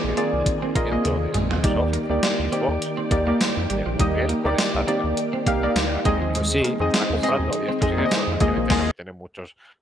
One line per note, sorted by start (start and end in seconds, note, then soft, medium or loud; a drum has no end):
0.00 0.14 A#1 medium
0.00 8.37 D#3 medium
0.00 0.17 A#3 medium
0.00 6.02 A#3 medium
0.00 1.62 C4 medium
0.00 0.17 F4 medium
0.00 0.17 G#4 medium
0.00 1.62 G#4 medium
0.00 0.18 D5 medium
0.00 0.76 D#5 loud
0.17 0.55 A#3 medium
0.17 0.28 C4 medium
0.17 0.55 F4 medium
0.17 0.56 G#4 medium
0.17 0.56 D5 medium
0.17 closed hi-hat medium
0.33 0.43 C2 medium
0.46 kick medium
0.46 closed hi-hat medium
0.62 0.71 C4 medium
0.75 0.98 A#1 loud
0.75 0.86 A#3 medium
0.75 0.86 F4 medium
0.75 0.86 G#4 medium
0.75 0.87 D#5 medium
0.75 muted clean electric guitar stroke soft
0.75 kick medium
0.75 closed hi-hat medium
0.91 1.38 A#3 medium
0.91 1.01 A#3 medium
0.91 1.38 F4 medium
0.91 1.38 G#4 medium
0.91 1.38 D#5 medium
1.05 1.27 D#2 loud
1.05 muted clean electric guitar stroke soft
1.05 closed hi-hat medium
1.05 high tom medium
1.34 1.57 A#1 medium
1.34 1.45 G#3 medium
1.34 closed hi-hat medium
1.34 mid tom medium
1.50 1.60 F3 medium
1.50 floor tom medium
1.64 1.98 D#2 loud
1.64 1.75 G3 medium
1.64 1.92 A#3 medium
1.64 1.92 D#4 medium
1.64 6.02 G4 medium
1.64 1.93 G4 medium
1.64 6.02 D5 medium
1.64 1.93 D5 medium
1.64 kick loud
1.64 closed hi-hat loud
1.93 2.04 A#3 medium
1.93 closed hi-hat medium
2.10 2.20 D2 medium
2.10 2.38 A#3 medium
2.10 2.38 D#4 medium
2.10 2.38 G4 medium
2.10 2.38 D5 medium
2.10 muted clean electric guitar stroke soft
2.23 snare loud
2.23 closed hi-hat medium
2.23 tambourine medium
2.39 2.49 D2 medium
2.52 2.91 A#3 medium
2.52 2.63 C4 medium
2.52 2.91 D#4 medium
2.52 2.91 G4 medium
2.52 2.91 D5 medium
2.52 closed hi-hat medium
2.68 2.78 D#2 medium
2.82 closed hi-hat medium
2.97 3.06 C4 medium
3.11 3.33 D#2 loud
3.11 3.21 A#3 medium
3.11 3.22 D#4 medium
3.11 3.22 G4 medium
3.11 3.22 D5 medium
3.11 muted clean electric guitar stroke soft
3.11 kick medium
3.11 closed hi-hat medium
3.27 3.36 A#3 medium
3.27 3.73 A#3 medium
3.27 3.73 D#4 medium
3.27 3.73 G4 medium
3.27 3.74 D5 medium
3.40 muted clean electric guitar stroke soft
3.40 snare loud
3.40 closed hi-hat medium
3.40 tambourine medium
3.57 3.67 F2 loud
3.70 3.82 G#1 medium
3.70 3.81 G3 medium
3.70 closed hi-hat medium
3.86 3.96 A#1 medium
3.86 3.95 F3 medium
3.99 4.34 D#2 loud
3.99 4.10 G3 medium
3.99 4.28 A#3 medium
3.99 4.28 D#4 medium
3.99 4.28 G4 medium
3.99 4.28 D#5 medium
3.99 kick loud
3.99 closed hi-hat loud
4.29 4.40 A#3 medium
4.29 closed hi-hat medium
4.45 4.55 D2 medium
4.45 4.73 A#3 medium
4.45 4.73 D#4 medium
4.45 4.73 G4 medium
4.45 4.74 D5 medium
4.45 muted clean electric guitar stroke soft
4.58 snare loud
4.58 closed hi-hat medium
4.58 tambourine medium
4.74 4.84 C2 medium
4.87 5.26 A#3 medium
4.87 4.99 C4 medium
4.87 5.26 D#4 medium
4.87 5.26 G4 medium
4.87 5.26 D5 medium
4.87 closed hi-hat medium
5.04 5.14 D2 medium
5.17 closed hi-hat medium
5.33 5.42 C4 medium
5.47 5.69 C2 loud
5.47 5.57 A#3 medium
5.47 5.57 D#4 medium
5.47 5.57 G4 medium
5.47 5.57 F5 medium
5.47 muted clean electric guitar stroke soft
5.47 kick medium
5.47 closed hi-hat medium
5.62 6.05 A#3 medium
5.62 5.72 A#3 medium
5.62 6.04 D#4 medium
5.62 6.06 G4 medium
5.62 6.06 D5 medium
5.76 5.98 D2 loud
5.76 muted clean electric guitar stroke soft
5.76 snare loud
5.76 closed hi-hat medium
5.76 tambourine medium
6.05 6.62 D#2 loud
6.05 6.16 G#3 medium
6.05 8.39 G#3 medium
6.05 6.64 C4 medium
6.05 8.91 C4 medium
6.05 6.64 D#4 medium
6.05 6.65 G#4 medium
6.05 6.65 D#5 loud
6.05 kick loud
6.05 closed hi-hat medium
6.22 6.31 F3 medium
6.35 6.46 G#3 medium
6.35 closed hi-hat medium
6.64 6.75 A#3 medium
6.64 closed hi-hat medium
6.80 6.90 F2 loud
6.80 7.08 C4 medium
6.80 7.09 D#4 medium
6.80 7.09 G#4 medium
6.80 7.09 D#5 medium
6.80 muted clean electric guitar stroke soft
6.94 snare loud
6.94 closed hi-hat medium
6.94 tambourine medium
7.10 7.20 D#2 medium
7.23 7.61 C4 medium
7.23 7.34 C4 medium
7.23 7.61 D#4 medium
7.23 7.62 G#4 medium
7.23 7.62 D#5 loud
7.23 closed hi-hat medium
7.39 7.49 D#2 medium
7.53 closed hi-hat medium
7.69 7.78 C4 medium
7.82 8.04 F2 medium
7.82 7.92 C4 medium
7.82 7.92 D#4 medium
7.82 7.93 G#4 medium
7.82 7.93 D#5 medium
7.82 muted clean electric guitar stroke soft
7.82 kick medium
7.82 closed hi-hat medium
7.98 8.07 A#3 medium
7.98 8.41 C4 medium
7.98 8.41 D#4 medium
7.98 8.40 G#4 medium
7.98 8.04 D5 medium
8.06 8.40 D#5 medium
8.11 muted clean electric guitar stroke soft
8.11 snare loud
8.11 closed hi-hat medium
8.11 tambourine medium
8.27 8.37 F2 medium
8.40 8.53 D#2 loud
8.40 8.91 D#3 medium
8.40 8.52 G#3 medium
8.40 8.91 A#3 medium
8.40 8.69 A#3 medium
8.40 8.69 F4 medium
8.40 8.91 G#4 medium
8.40 8.70 G#4 medium
8.40 8.70 D#5 medium
8.40 kick loud
8.40 closed hi-hat medium
8.57 8.70 A#1 medium
8.57 8.66 F3 medium
8.70 8.91 D#2 loud
8.70 8.91 A#3 loud
8.70 8.91 F4 loud
8.70 8.91 G#4 loud
8.70 8.91 D#5 loud
8.70 kick loud
8.70 snare loud
8.70 crash medium